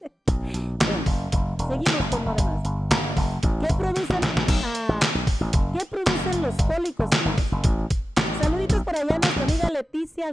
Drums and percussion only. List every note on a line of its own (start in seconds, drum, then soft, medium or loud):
0.28 kick loud
0.28 closed hi-hat medium
0.54 closed hi-hat medium
0.80 snare loud
0.80 clap medium
0.80 closed hi-hat medium
1.06 kick loud
1.06 open hi-hat medium
1.32 kick loud
1.32 closed hi-hat medium
1.59 closed hi-hat medium
1.86 snare loud
1.86 clap medium
1.86 closed hi-hat medium
2.12 closed hi-hat medium
2.38 kick loud
2.38 closed hi-hat medium
2.65 closed hi-hat medium
2.91 snare loud
2.91 clap medium
2.91 closed hi-hat medium
3.17 kick loud
3.17 open hi-hat medium
3.43 kick loud
3.43 closed hi-hat medium
3.69 kick medium
3.69 closed hi-hat medium
3.96 snare medium
3.96 closed hi-hat medium
4.11 snare medium
4.22 snare medium
4.22 closed hi-hat medium
4.37 snare medium
4.48 kick loud
4.48 closed hi-hat medium
4.48 crash loud
4.75 closed hi-hat medium
5.01 snare loud
5.01 clap loud
5.01 closed hi-hat loud
5.27 kick loud
5.27 open hi-hat medium
5.53 kick loud
5.53 closed hi-hat medium
5.80 closed hi-hat medium
6.06 snare loud
6.06 clap medium
6.06 closed hi-hat medium
6.33 closed hi-hat medium
6.59 kick loud
6.59 closed hi-hat medium
6.85 closed hi-hat medium
7.12 snare loud
7.12 clap medium
7.12 closed hi-hat medium
7.38 kick medium
7.38 open hi-hat medium
7.64 kick loud
7.64 closed hi-hat loud
7.90 kick medium
7.90 closed hi-hat medium
8.16 snare loud
8.16 clap loud
8.16 closed hi-hat medium
8.43 kick loud
8.43 closed hi-hat medium
8.70 kick loud
8.70 closed hi-hat medium
8.96 closed hi-hat medium
9.22 snare loud
9.22 clap medium
9.22 closed hi-hat loud
9.48 kick medium
9.48 open hi-hat medium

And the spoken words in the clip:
bueno, seguimos con lo demás. ¿Qué producen, ah, ¿Qué producen los cólicos, amigos? Saluditos por allá a nuestra amiga Leticia